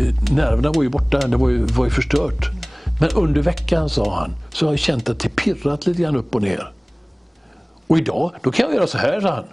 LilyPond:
<<
  \new Staff \with { instrumentName = "Sub bass" } { \clef bass \time 4/4 \key a \minor \tempo 4 = 127 a,,8 r16 a,,16 r4 e,,16 r8 c,8. a,,8~ | a,,8 r16 a,,16 r4. a,,8. r16 a,,8~ | a,,8 r16 a,,16 r4 e,,16 r8 c,8. a,,8~ | a,,8 r16 a,,16 r4. a,,8. r16 a,,8~ |
a,,8 r16 a,,16 r4 e,,16 r4 r16 e,,16 r16 | }
  \new DrumStaff \with { instrumentName = "Drums" } \drummode { \time 4/4 bd8 hh8 bd8 hh8 bd8 hh8 bd8 hh8 | bd8 hh8 bd8 hh8 bd8 hh8 bd8 hh8 | bd8 hh8 bd8 hh8 bd8 hh8 bd8 hh8 | bd8 hh8 bd8 hh8 bd8 hh8 bd8 hh8 |
bd8 hh16 hh16 bd8 hh8 bd8 hh8 bd8 hh8 | }
>>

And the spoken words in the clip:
nerverna var ju borta, det var ju, var ju förstört. Men under veckan, sa han, så har jag känt att det pirrat lite grann upp och ner. Och idag, då kan jag göra så här, sa han.